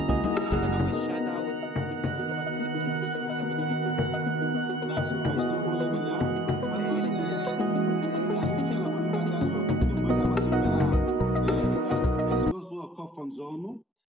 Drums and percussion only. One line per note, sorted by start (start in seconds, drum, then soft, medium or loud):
0.09 kick medium
0.24 high conga medium
0.24 shaker medium
0.37 cross-stick loud
0.37 shaker medium
0.52 kick medium
0.52 low conga medium
0.52 shaker soft
0.64 high conga medium
0.80 low conga medium
0.80 shaker medium
0.93 shaker soft
1.08 shaker soft
1.36 shaker medium
1.48 shaker soft
1.64 shaker soft
1.76 low conga medium
1.91 shaker medium
2.04 low conga medium
2.04 shaker soft
2.19 shaker soft
2.47 shaker medium
2.59 shaker soft
2.75 shaker soft
3.03 shaker medium
3.15 shaker soft
3.31 shaker soft
3.58 shaker medium
3.71 shaker soft
3.86 shaker soft
3.98 low conga medium
4.14 shaker medium
4.26 shaker soft
4.42 shaker soft
4.69 shaker medium
4.82 shaker soft
4.97 low conga soft
4.97 shaker soft
5.25 low conga medium
5.25 shaker medium
5.38 shaker soft
5.53 shaker soft
5.81 shaker medium
5.93 shaker soft
6.08 shaker soft
6.20 low conga medium
6.36 shaker medium
6.48 low conga medium
6.48 shaker medium
6.64 shaker soft
6.92 shaker medium
7.04 shaker medium
7.19 shaker soft
7.47 shaker medium
7.60 shaker soft
7.75 shaker soft
8.03 shaker medium
8.15 shaker soft
8.30 shaker soft
8.43 low conga medium
8.58 shaker medium
8.71 shaker soft
8.86 shaker soft
9.14 shaker medium
9.26 shaker medium
9.41 low conga soft
9.41 shaker soft
9.69 low conga medium
9.69 shaker medium
9.82 kick loud
9.82 shaker medium
9.97 shaker soft
10.25 shaker medium
10.37 cross-stick loud
10.37 shaker medium
10.53 shaker soft
10.80 low conga medium
10.80 shaker medium
10.93 kick loud
10.93 shaker medium
11.08 shaker soft
11.36 shaker medium
11.48 cross-stick loud
11.48 shaker medium
11.64 shaker soft
11.91 low conga medium
11.91 shaker medium
12.04 kick loud
12.04 shaker medium
12.19 shaker soft
12.47 shaker medium